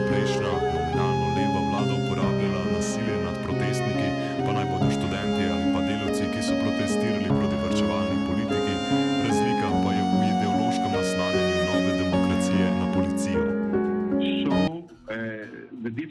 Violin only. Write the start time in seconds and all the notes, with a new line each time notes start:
Already playing: C5
0.52 F#5
0.92 G#5
1.78 F5
2.22 D#5
3.50 D#5
4.38 F#5
4.81 F5
6.07 D#5
7.29 C#5
8.50 F5
9.30 G#5
9.71 F#5
10.94 D#5
12.14 C#5
14.51 D#5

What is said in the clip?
prejšnja, nominalno leva vlada uporabljala nasilje nad protestniki, pa naj bodo študenti ali pa delavci, ki so protestirali proti vrčevalni politiki, razlika pa je v ideološkem naslanjanju nove demokracije na policijo. So, uh,